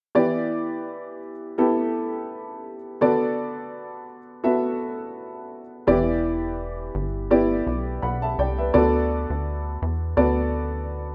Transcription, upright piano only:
0.15 1.18 E3 medium
0.15 1.32 B3 medium
0.15 1.32 E4 medium
0.15 1.32 G4 medium
0.15 1.32 D5 medium
1.58 2.75 B3 medium
1.58 2.75 E4 medium
1.58 2.75 G4 medium
1.58 2.75 A4 medium
3.01 4.05 D3 medium
3.01 4.18 B3 medium
3.01 4.18 F#4 medium
3.01 4.18 A4 medium
3.01 4.19 D5 medium
4.44 5.61 B3 medium
4.44 5.61 F#4 medium
4.44 5.61 A4 medium
4.44 5.61 E5 medium
5.87 6.91 E3 medium
5.87 7.04 B3 medium
5.87 7.04 E4 medium
5.87 7.05 G4 medium
5.87 7.05 D5 medium
7.31 8.48 B3 medium
7.31 8.48 E4 medium
7.31 8.48 G4 medium
7.31 7.67 D5 medium
8.02 8.22 F#5 soft
8.02 8.22 B5 medium
8.22 8.38 E5 soft
8.22 8.37 A5 medium
8.39 8.58 D5 soft
8.39 8.58 G5 medium
8.58 8.93 B4 soft
8.58 8.92 E5 soft
8.74 9.77 D3 medium
8.74 9.91 B3 medium
8.74 9.91 F#4 medium
8.74 9.91 A4 medium
8.74 9.91 D5 medium
10.17 11.15 B3 medium
10.17 11.15 F#4 medium
10.17 11.15 A4 medium
10.17 11.15 D5 medium

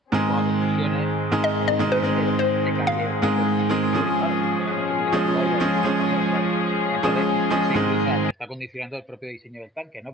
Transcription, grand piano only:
0.12 1.29 G#2 medium
0.12 1.29 D#3 medium
0.12 1.29 G#3 medium
0.12 1.30 C4 medium
0.12 1.30 G#4 medium
1.32 1.77 G#2 medium
1.32 1.77 D#3 medium
1.32 1.77 G#3 medium
1.32 1.77 C4 medium
1.32 1.77 G#4 medium
1.79 2.00 G#2 medium
1.79 2.00 D#3 medium
1.79 2.01 G#3 medium
1.79 2.01 C4 medium
1.79 2.01 G#4 loud
2.02 3.19 G#2 medium
2.02 3.19 D#3 medium
2.02 3.20 G#3 medium
2.02 3.20 C4 medium
2.02 3.20 G#4 medium
3.22 3.67 G#2 medium
3.22 3.67 D#3 medium
3.22 3.67 G#3 medium
3.22 3.68 C4 medium
3.22 3.68 G#4 medium
3.69 3.91 D#3 medium
3.69 3.91 G#3 medium
3.69 3.91 C4 medium
3.69 3.91 G#4 loud
3.93 5.10 F3 medium
3.93 5.10 G#3 medium
3.93 5.11 C#4 medium
3.93 5.11 G#4 medium
5.12 5.58 F3 medium
5.12 5.58 G#3 medium
5.12 5.58 C#4 medium
5.12 5.58 G#4 medium
5.60 5.81 F3 medium
5.60 5.82 G#3 medium
5.60 5.82 C#4 medium
5.60 5.82 G#4 medium
5.83 7.00 F3 medium
5.83 7.01 G#3 medium
5.83 7.01 C#4 medium
5.83 7.01 G#4 medium
7.03 7.48 F3 medium
7.03 7.48 G#3 medium
7.03 7.48 C#4 medium
7.03 7.49 G#4 medium
7.50 7.72 F3 medium
7.50 7.72 G#3 medium
7.50 7.72 C#4 medium
7.50 7.72 G#4 medium
7.74 8.31 G#2 medium
7.74 8.31 D#3 medium
7.74 8.31 G#3 medium
7.74 8.31 C4 medium
7.74 8.31 G#4 medium

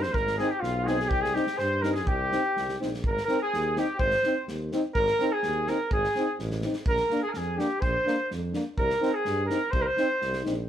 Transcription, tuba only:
0.00 0.16 G2 medium
0.15 0.41 G#1 medium
0.62 1.13 B1 loud
1.11 1.38 C2 medium
1.59 2.10 G2 medium
2.09 2.35 C2 medium
2.57 2.78 C2 medium
2.82 3.02 A#1 medium
3.06 3.18 G#1 medium
3.54 3.80 D#2 medium
4.01 4.13 G#1 medium
4.48 4.74 D#2 medium
4.96 5.09 G#1 loud
5.43 5.70 D#2 medium
5.92 6.05 G#1 medium
6.39 6.65 A1 medium
6.87 7.00 A#1 medium
7.36 7.62 F2 medium
7.83 7.96 A#1 medium
8.32 8.58 F2 medium
8.79 8.92 C2 loud
9.26 9.52 G2 medium
9.74 9.87 C2 medium
10.22 10.43 C2 medium
10.46 10.67 A#1 medium

